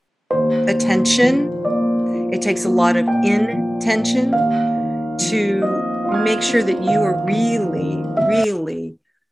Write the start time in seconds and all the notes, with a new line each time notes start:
0.31 D#2 C5
0.78 A#2
1.22 F3
1.65 A#3 D5
2.14 F4
2.64 A#3
3.08 A#2 G5
3.53 F3
3.93 A#2
4.33 D#2 F5
4.77 D#3
5.20 F3
5.62 C4 D#5
6.05 F4 F5
6.09 C6 F6
6.14 G#6
6.48 C4
6.87 D#3 F5
7.32 F3
7.76 D#3
8.17 G1 E5